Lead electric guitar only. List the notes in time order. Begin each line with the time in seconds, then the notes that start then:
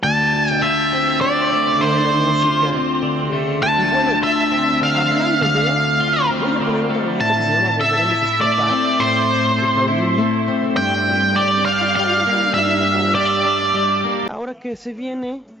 0.03 A5
0.51 G5
0.62 E5
1.21 D5
1.81 C5
3.63 A5
4.23 E5
4.83 F5
5.42 F5
7.21 A5
7.81 E5
8.41 D5
9.00 C5
10.77 G5
11.36 D5
11.65 F5
11.96 F5
12.54 E5
13.15 D5